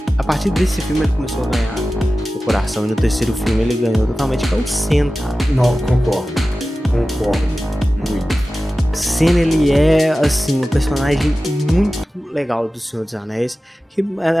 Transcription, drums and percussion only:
0.08 kick loud
0.08 closed hi-hat medium
0.23 closed hi-hat soft
0.32 open hi-hat loud
0.47 closed hi-hat medium
0.56 kick loud
0.56 snare loud
0.56 closed hi-hat medium
0.71 snare medium
0.71 closed hi-hat medium
0.71 closed hi-hat soft
0.80 snare loud
0.80 closed hi-hat medium
0.80 open hi-hat loud
0.95 snare loud
0.95 closed hi-hat medium
1.04 kick loud
1.04 closed hi-hat medium
1.28 closed hi-hat medium
1.28 open hi-hat loud
1.44 closed hi-hat medium
1.53 kick loud
1.53 snare loud
1.53 closed hi-hat medium
1.76 closed hi-hat medium
1.76 open hi-hat loud
1.92 closed hi-hat medium
2.01 kick loud
2.01 closed hi-hat medium
2.17 snare soft
2.25 closed hi-hat medium
2.25 open hi-hat loud
2.40 snare soft
2.40 closed hi-hat medium
2.49 kick loud
2.49 snare loud
2.49 closed hi-hat medium
2.65 closed hi-hat soft
2.73 closed hi-hat medium
2.73 open hi-hat loud
2.89 closed hi-hat medium
2.98 kick loud
2.98 closed hi-hat medium
3.22 closed hi-hat medium
3.22 open hi-hat loud
3.37 closed hi-hat medium
3.46 kick loud
3.46 snare loud
3.46 closed hi-hat medium
3.62 closed hi-hat soft
3.71 closed hi-hat medium
3.71 open hi-hat loud
3.85 closed hi-hat medium
3.95 kick loud
3.95 closed hi-hat medium
4.19 closed hi-hat medium
4.19 open hi-hat loud
4.34 closed hi-hat medium
4.43 kick loud
4.43 snare loud
4.43 closed hi-hat medium
4.58 snare soft
4.58 closed hi-hat soft
4.67 snare soft
4.67 closed hi-hat medium
4.67 open hi-hat loud
4.82 closed hi-hat medium
4.91 kick loud
4.91 closed hi-hat medium
5.16 closed hi-hat medium
5.16 open hi-hat loud
5.31 closed hi-hat medium
5.40 kick loud
5.40 snare loud
5.40 closed hi-hat medium
5.63 closed hi-hat medium
5.63 open hi-hat loud
5.79 closed hi-hat medium
5.88 kick loud
5.88 closed hi-hat medium
6.03 snare soft
6.12 closed hi-hat medium
6.12 open hi-hat loud
6.27 snare soft
6.27 closed hi-hat medium
6.36 kick loud
6.36 snare loud
6.36 closed hi-hat loud
6.36 closed hi-hat medium
6.52 closed hi-hat soft
6.61 closed hi-hat medium
6.61 open hi-hat loud
6.76 closed hi-hat soft
6.85 kick loud
6.85 closed hi-hat medium
7.09 closed hi-hat medium
7.09 open hi-hat loud
7.24 closed hi-hat soft
7.33 kick loud
7.33 snare loud
7.33 closed hi-hat medium
7.49 closed hi-hat soft
7.58 closed hi-hat medium
7.58 open hi-hat loud
7.73 closed hi-hat medium
7.81 kick loud
7.81 closed hi-hat medium
8.06 closed hi-hat medium
8.06 open hi-hat loud
8.21 closed hi-hat soft
8.30 kick loud
8.30 snare loud
8.30 closed hi-hat medium
8.45 snare soft
8.45 closed hi-hat soft
8.54 snare soft
8.54 closed hi-hat medium
8.54 open hi-hat loud
8.69 closed hi-hat soft
8.78 kick loud
8.78 closed hi-hat medium
8.78 shaker soft
8.93 cross-stick medium
8.93 shaker soft
9.03 closed hi-hat medium
9.03 open hi-hat loud
9.03 shaker medium
9.18 closed hi-hat medium
9.18 shaker soft
9.26 kick loud
9.26 snare loud
9.26 closed hi-hat medium
9.26 shaker soft
9.42 shaker soft
9.51 closed hi-hat medium
9.51 open hi-hat loud
9.51 shaker medium
9.66 closed hi-hat soft
9.66 shaker soft
9.75 kick loud
9.75 closed hi-hat medium
9.75 shaker soft
9.90 snare soft
9.90 shaker soft
9.99 closed hi-hat medium
9.99 open hi-hat loud
9.99 shaker medium
10.14 snare soft
10.14 closed hi-hat soft
10.14 shaker soft
10.23 kick loud
10.23 snare loud
10.23 closed hi-hat medium
10.23 shaker soft
10.39 closed hi-hat soft
10.39 shaker soft
10.48 closed hi-hat medium
10.48 open hi-hat loud
10.48 shaker medium
10.63 cross-stick medium
10.63 closed hi-hat soft
10.63 shaker soft
10.72 kick loud
10.72 closed hi-hat medium
10.72 shaker soft
10.87 cross-stick medium
10.87 shaker soft
10.96 closed hi-hat medium
10.96 open hi-hat loud
10.96 shaker medium
11.11 closed hi-hat medium
11.11 shaker soft
11.20 kick loud
11.20 snare loud
11.20 closed hi-hat medium
11.20 shaker soft
11.36 closed hi-hat soft
11.36 shaker soft
11.45 closed hi-hat medium
11.45 open hi-hat loud
11.45 shaker medium
11.60 closed hi-hat medium
11.60 shaker soft
11.69 kick loud
11.69 closed hi-hat medium
11.69 shaker soft
11.84 shaker soft
11.93 closed hi-hat medium
11.93 open hi-hat loud
11.93 shaker medium

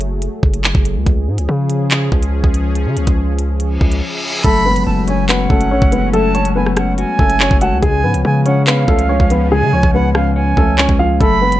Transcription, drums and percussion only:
0.01 closed hi-hat medium
0.22 closed hi-hat medium
0.43 kick medium
0.54 closed hi-hat medium
0.64 clap loud
0.75 kick loud
0.85 closed hi-hat medium
1.06 kick loud
1.06 closed hi-hat medium
1.38 closed hi-hat medium
1.70 closed hi-hat medium
1.91 clap loud
1.91 closed hi-hat medium
2.12 kick medium
2.23 closed hi-hat medium
2.44 kick loud
2.54 closed hi-hat medium
2.75 closed hi-hat medium
2.97 closed hi-hat medium
3.07 kick loud
3.07 closed hi-hat medium
3.39 closed hi-hat medium
3.60 closed hi-hat medium
3.81 kick medium
3.92 closed hi-hat medium
4.44 kick loud
4.44 closed hi-hat medium
4.44 crash loud
4.76 closed hi-hat medium
5.08 closed hi-hat medium
5.29 clap loud
5.29 closed hi-hat medium
5.50 kick medium
5.61 closed hi-hat medium
5.82 kick loud
5.92 closed hi-hat medium
6.14 closed hi-hat medium
6.35 closed hi-hat medium
6.45 closed hi-hat medium
6.66 cross-stick medium
6.77 cross-stick loud
6.77 closed hi-hat medium
6.98 closed hi-hat medium
7.19 kick medium
7.30 closed hi-hat medium
7.40 clap loud
7.51 kick loud
7.61 closed hi-hat medium
7.83 kick loud
7.83 closed hi-hat medium
8.14 closed hi-hat medium
8.46 closed hi-hat medium
8.67 clap loud
8.67 closed hi-hat medium
8.88 kick medium
8.99 closed hi-hat medium
9.20 kick loud
9.30 closed hi-hat medium
9.83 kick loud
10.15 cross-stick loud
10.57 kick medium
10.78 clap loud
10.89 kick loud
11.21 kick loud
11.21 closed hi-hat medium
11.52 closed hi-hat medium

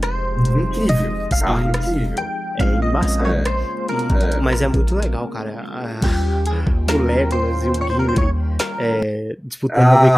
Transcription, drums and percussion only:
0.03 cross-stick loud
0.03 closed hi-hat medium
0.45 closed hi-hat medium
0.89 closed hi-hat medium
1.31 kick medium
1.31 closed hi-hat medium
1.74 cross-stick loud
1.74 closed hi-hat medium
2.17 closed hi-hat medium
2.60 kick loud
2.60 closed hi-hat medium
3.03 closed hi-hat medium
3.45 cross-stick loud
3.45 closed hi-hat medium
3.88 closed hi-hat soft
3.99 closed hi-hat soft
4.10 kick loud
4.10 closed hi-hat medium
4.21 closed hi-hat medium
4.32 closed hi-hat medium
4.53 cross-stick loud
4.74 kick medium
4.74 closed hi-hat soft
4.88 closed hi-hat medium
5.02 closed hi-hat medium
6.02 kick loud
6.02 closed hi-hat medium
6.02 crash loud
6.46 closed hi-hat medium
6.67 kick medium
6.88 snare loud
6.88 closed hi-hat medium
7.31 closed hi-hat medium
7.74 closed hi-hat medium
8.16 kick loud
8.16 closed hi-hat medium
8.59 snare loud
8.59 closed hi-hat medium

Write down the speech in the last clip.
incrível, tá? Sim. Incrível. É embaçado. É, é. Mas é muito legal, cara. A, o Legolas e o Gimli é, disputando ah.